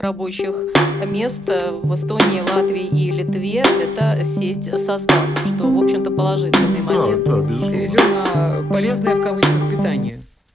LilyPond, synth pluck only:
\new Staff \with { instrumentName = "Synth pluck" } { \clef bass \time 4/4 \key c \dorian \tempo 4 = 166 g8 r8 g'8 r8 d8 r8 g8 r8 | g'8 r8 d8 r8 g8 r8 g'8 r8 | d8 r8 g8 r8 g'8 r8 d8 r8 | g8 r8 g'8 r8 d8 r8 g8 c'8 |
g'8 r8 d8 r8 g8 r8 g'8 r8 | d8 r8 g8 r8 g'8 r8 d8 r8 | g8 r8 g'8 r8 d8 r8 g8 r8 | }